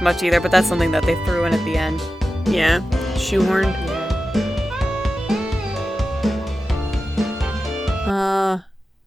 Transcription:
Already playing: fingered electric bass C2, violin section C5 C6, harmonica G5
0.07 clean electric guitar G3 E4, upright piano F4 G4 A4, closed hi-hat
0.26 harmonica G#5
0.31 fingered electric bass A1, clean electric guitar A3 F4, upright piano F4 G4 A4, violin section E5 E6, harmonica A5, kick, closed hi-hat
0.44 fingered electric bass A1
0.53 fingered electric bass A1, clean electric guitar C4 A4, upright piano F4 G4 A4, snare, closed hi-hat
0.79 fingered electric bass F#1, harmonica B5, kick, closed hi-hat
1.01 fingered electric bass G1, upright piano G2 D4 G4 B4, violin section D5 D6, kick, closed hi-hat
1.27 kick, snare, closed hi-hat
1.39 fingered electric bass G1
1.49 fingered electric bass G2, upright piano D4 G4 B4, snare, closed hi-hat
1.74 fingered electric bass D2, kick, closed hi-hat
1.86 snare
1.97 upright piano D4 G4 B4, closed hi-hat
2.21 fingered electric bass F2, clean electric guitar B3 G4, upright piano D4 G4 B4, kick, closed hi-hat
2.34 fingered electric bass E2
2.44 fingered electric bass A#1, upright piano D4 G4 B4, clean electric guitar A4, violin section B4 B5, snare, closed hi-hat
2.68 fingered electric bass B1, clean electric guitar B3 G4, kick, closed hi-hat
2.91 fingered electric bass C2, upright piano C3 C4 E4 G4 C5, violin section C5 C6, kick, crash
3.15 kick, ride
3.28 fingered electric bass C2
3.39 upright piano C4 E4 G4 C5, clean electric guitar C4 A4, snare, ride
3.52 muted fingered electric bass stroke
3.63 fingered electric bass C2, clean electric guitar B3 G4, harmonica C5 E5 G5, kick, ride
3.86 clean electric guitar G3 E4, upright piano C4 E4 G4 C5, harmonica E5, ride
4.10 fingered electric bass E2, kick, ride
4.22 fingered electric bass B1
4.27 harmonica E5
4.33 fingered electric bass G1, upright piano C4 E4 G4 C5, harmonica D5, snare, ride
4.57 fingered electric bass G#1, kick, ride
4.70 harmonica C#5
4.80 fingered electric bass A1, upright piano A2 E4 G4 A4 C#5, violin section E5 E6, kick, ride
5.05 kick, ride
5.17 fingered electric bass A1, harmonica B4
5.28 upright piano E4 G4 A4 C#5, harmonica A4, snare, ride
5.40 muted fingered electric bass stroke
5.52 fingered electric bass G1, kick, ride
5.64 harmonica G4, snare
5.75 clean electric guitar G3 E4, upright piano E4 G4 A4 C#5, harmonica C#5, ride
5.99 fingered electric bass A1, clean electric guitar B3 G4, kick, ride
6.11 fingered electric bass C#2, violin section F4 F5
6.22 clean electric guitar G3 E4, upright piano E4 G4 A4 C#5, violin section G4 G5, snare, ride
6.31 violin section A4 A5
6.41 violin section B4 B5
6.47 fingered electric bass C#2, violin section C#5 C#6, ride
6.55 violin section D5 D6
6.63 violin section E5 E6
6.69 fingered electric bass D2, upright piano D3 D4 F4 A4 D5, violin section F5 F6, kick, ride
6.93 kick, snare, ride
7.06 fingered electric bass D2
7.17 upright piano D4 F4 A4 D5, snare, ride
7.29 muted fingered electric bass stroke
7.40 fingered electric bass D2, harmonica G4 A4 C5, kick, ride
7.53 snare
7.64 clean electric guitar C4 A4, upright piano D4 F4 A4 D5, harmonica D5, ride
7.87 fingered electric bass F2, clean electric guitar A3 F4, harmonica E5, kick, ride
8.00 fingered electric bass D2

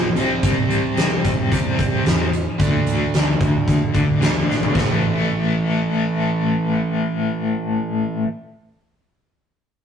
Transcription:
Already playing: overdriven electric guitar A#2 F3 A#3
0.15 picked electric bass C2, overdriven electric guitar C3 G3 C4, closed hi-hat
0.43 picked electric bass C2, kick, closed hi-hat
0.69 picked electric bass C2, closed hi-hat
0.97 picked electric bass C2, snare, closed hi-hat
1.24 picked electric bass A#1, kick, closed hi-hat
1.51 picked electric bass C2, overdriven electric guitar C3 G3 C4, kick, closed hi-hat
1.77 picked electric bass C2, overdriven electric guitar C3 G3 C4, kick, closed hi-hat
2.05 picked electric bass E2, snare, closed hi-hat
2.33 closed hi-hat
2.59 picked electric bass D2, overdriven electric guitar D3 A3 D4, kick, closed hi-hat
2.86 picked electric bass D2, closed hi-hat
3.13 picked electric bass D2, snare, closed hi-hat
3.40 picked electric bass D2, kick, closed hi-hat
3.67 picked electric bass C2, kick, closed hi-hat
3.94 picked electric bass D2, overdriven electric guitar D3 A3 D4, kick, closed hi-hat
4.20 picked electric bass D2, overdriven electric guitar D3 A3 D4, snare, closed hi-hat
4.47 picked electric bass A#1, snare
4.63 floor tom
4.73 picked electric bass A1, overdriven electric guitar A2 E3, kick
4.77 overdriven electric guitar A3, snare

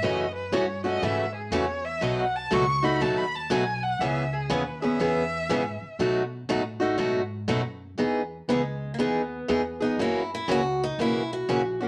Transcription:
0.02 upright bass F#2, steel-string acoustic guitar C#3 E3 A3 C#4 F#4, violin D#5
0.35 violin B4
0.52 upright bass G2, steel-string acoustic guitar C#3 E3 A3 C#4 F#4, violin C#5
0.84 steel-string acoustic guitar A3 C#4 F#4, violin D#5
1.02 upright bass G#2, steel-string acoustic guitar C#3 E3 A3 C#4 F#4, violin E5
1.35 violin G#4
1.51 upright bass E2, steel-string acoustic guitar C#3 E3 A3 C#4 F#4, violin C#5
1.85 violin E5
2.01 upright bass B1, steel-string acoustic guitar B2 F#3 A3 D#4 F#4, violin D#5
2.20 violin F#5
2.36 violin A5
2.51 upright bass C#2, steel-string acoustic guitar B2 F#3 A3 D#4 F#4, violin C#6
2.83 steel-string acoustic guitar A3 D#4 F#4, violin B5
3.01 upright bass D#2, steel-string acoustic guitar B2 F#3 A3 D#4 F#4, violin A5
3.17 violin B5
3.35 violin A5
3.50 upright bass B1, steel-string acoustic guitar B2 F#3 A3 D#4 F#4, violin G#5
3.83 violin F#5
3.99 upright bass C#2, steel-string acoustic guitar C#3 E3 B3 C#4 G#4, violin E5
4.33 violin G#4
4.50 upright bass D#2, steel-string acoustic guitar C#3 E3 B3 C#4 G#4, violin B4
4.82 steel-string acoustic guitar B3 C#4 G#4, violin E5
4.99 upright bass E2, steel-string acoustic guitar C#3 E3 B3 C#4 G#4
5.49 upright bass G#2, steel-string acoustic guitar C#3 E3 B3 C#4 G#4
5.82 muted upright bass stroke
5.99 upright bass B2, steel-string acoustic guitar B2 F#3 A3 D#4 F#4
6.49 upright bass A2, steel-string acoustic guitar B2 F#3 A3 D#4 F#4
6.80 steel-string acoustic guitar A3 D#4 F#4
6.98 upright bass G#2, steel-string acoustic guitar B2 F#3 A3 D#4 F#4
7.48 upright bass F#2, steel-string acoustic guitar B2 F#3 A3 D#4 F#4
7.98 upright bass E2, steel-string acoustic guitar E3 B3 D#4 G#4
8.48 upright bass C#2, steel-string acoustic guitar E3 G#3 B3 D#4 G#4
8.94 steel-string acoustic guitar A#3
8.98 upright bass D#2, steel-string acoustic guitar E3 B3 D#4 G#4
9.48 upright bass E2, steel-string acoustic guitar E3 B3 D#4 G#4
9.80 steel-string acoustic guitar B3 D#4 G#4
9.98 upright bass F#2, steel-string acoustic guitar C#3 E3 A#3 C#4 E4 F#4
10.35 steel-string acoustic guitar E4
10.48 upright bass C#2, steel-string acoustic guitar C#3 E3 A#3 C#4 F#4
10.84 steel-string acoustic guitar D#4
10.98 upright bass B1, steel-string acoustic guitar C#3 E3 A#3 C#4 E4 F#4
11.33 steel-string acoustic guitar F#4
11.49 upright bass A#1, steel-string acoustic guitar C#3 E3 A#3 C#4 F#4
11.81 steel-string acoustic guitar A#3 C#4 F#4

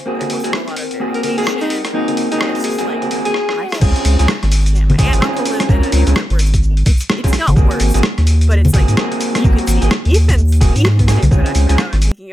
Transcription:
Already playing: ambient pad C4 C5 G#5
0.01 ambient pad A#4
0.06 clean electric guitar A#3 C4 F#4 G#4
0.21 closed hi-hat, high conga
0.30 open hi-hat
0.40 clean electric guitar G#4, ambient pad F#5
0.44 clean electric guitar A#3 C4 F#4, closed hi-hat
0.53 cross-stick
0.68 cross-stick, closed hi-hat
0.76 open hi-hat
0.91 closed hi-hat
1.00 clean electric guitar A#3 C4 F#4 G#4
1.14 alto saxophone A#4, closed hi-hat
1.23 alto saxophone A#4, open hi-hat, high conga
1.38 clean electric guitar A#3 C4 F#4 G#4, alto saxophone G#4, closed hi-hat
1.47 cross-stick
1.61 alto saxophone D#4, closed hi-hat
1.70 open hi-hat
1.85 cross-stick, closed hi-hat
1.93 clean electric guitar A#3 C4 F#4 G#4, alto saxophone D#4
2.08 closed hi-hat, high conga
2.17 open hi-hat
2.31 clean electric guitar A#3 C4 F#4 G#4, alto saxophone D#4, closed hi-hat
2.40 clean electric guitar A#3 C4 F#4 G#4, cross-stick
2.55 closed hi-hat
2.64 alto saxophone G#4, open hi-hat
2.78 clean electric guitar A#3 C4 F#4 G#4, closed hi-hat
2.87 clean electric guitar A#3 C4 F#4 G#4
3.02 closed hi-hat, high conga
3.11 clean electric guitar A#3 C4 F#4 G#4, open hi-hat
3.25 alto saxophone G#4, closed hi-hat
3.34 cross-stick
3.49 cross-stick
3.72 cross-stick
3.81 sub bass C#2, clean electric guitar C4 C#4 F4 G#4, kick, crash, cabasa
3.96 closed hi-hat
4.05 sub bass C#2, open hi-hat, cabasa
4.19 sub bass C#2, clean electric guitar C4 C#4 F4 G#4, closed hi-hat, cabasa
4.28 cross-stick, cabasa
4.43 sub bass G#1, cross-stick, closed hi-hat
4.52 open hi-hat, cabasa
4.66 closed hi-hat, cabasa
4.75 cabasa
4.90 closed hi-hat, high conga
4.98 sub bass C#2, clean electric guitar C4 C#4 F4 G#4, kick, open hi-hat, cabasa
5.13 sub bass G#1, closed hi-hat, cabasa
5.21 clean electric guitar C4 C#4 F4 G#4, cross-stick, cabasa
5.37 closed hi-hat
5.45 open hi-hat, cabasa
5.60 cross-stick, closed hi-hat, cabasa
5.69 sub bass C#2, clean electric guitar C4 C#4 F4 A#4, kick, cabasa
5.83 closed hi-hat
5.92 sub bass C#2, open hi-hat, cabasa
6.07 sub bass C#2, clean electric guitar C4 C#4 F4 G#4, closed hi-hat, cabasa
6.16 cross-stick, cabasa
6.30 sub bass G#1, closed hi-hat
6.39 open hi-hat, cabasa
6.54 kick, closed hi-hat, cabasa
6.63 cabasa
6.77 closed hi-hat
6.86 kick, open hi-hat, cabasa
7.01 closed hi-hat, cabasa
7.10 cross-stick, cabasa
7.24 clean electric guitar C4 C#4 F4 G#4, kick, closed hi-hat
7.33 cross-stick, open hi-hat, cabasa
7.47 sub bass G#1, closed hi-hat, high conga, cabasa
7.56 sub bass G#1, clean electric guitar A#3 C4 F#4 G#4, kick, cabasa
7.71 closed hi-hat
7.80 sub bass G#1, open hi-hat, cabasa
7.94 sub bass G#1, clean electric guitar A#3 C4 F#4 G#4, closed hi-hat, cabasa
8.03 cross-stick, cabasa
8.18 sub bass D#2, cross-stick, closed hi-hat
8.27 open hi-hat, cabasa
8.41 closed hi-hat, cabasa
8.50 cabasa
8.65 closed hi-hat, high conga
8.73 sub bass G#1, clean electric guitar A#3 C4 F#4 G#4, kick, open hi-hat, cabasa
8.88 sub bass G#2, closed hi-hat, cabasa
8.97 clean electric guitar A#3 C4 F#4 G#4, cross-stick, cabasa
9.12 closed hi-hat
9.21 open hi-hat, cabasa
9.35 cross-stick, closed hi-hat, cabasa
9.44 sub bass G#1, clean electric guitar A#3 C4 F#4 A#4, kick, cabasa
9.58 closed hi-hat
9.67 sub bass G#1, open hi-hat, cabasa
9.81 sub bass G#1, clean electric guitar A#3 C4 F#4 G#4, closed hi-hat, cabasa
9.91 cross-stick, cabasa
10.05 sub bass D#2, closed hi-hat
10.14 open hi-hat, cabasa
10.29 kick, closed hi-hat, cabasa
10.38 cabasa
10.52 closed hi-hat
10.61 sub bass D#1, clean electric guitar A#3 C4 F#4 G#4, kick, open hi-hat, cabasa
10.76 sub bass G#2, closed hi-hat, cabasa
10.85 cross-stick, cabasa
10.99 kick, closed hi-hat
11.07 clean electric guitar A#3 C4 F#4 G#4, cross-stick, open hi-hat, cabasa
11.22 sub bass C2, closed hi-hat, high conga, cabasa
11.31 sub bass C#2, clean electric guitar C4 C#4 F4 G#4, kick, cabasa
11.46 closed hi-hat
11.55 sub bass C#2, open hi-hat, cabasa
11.69 sub bass C#2, clean electric guitar C4 C#4 F4 G#4, closed hi-hat, cabasa
11.78 cross-stick, cabasa
11.93 sub bass G#1, cross-stick, closed hi-hat
12.02 open hi-hat, cabasa

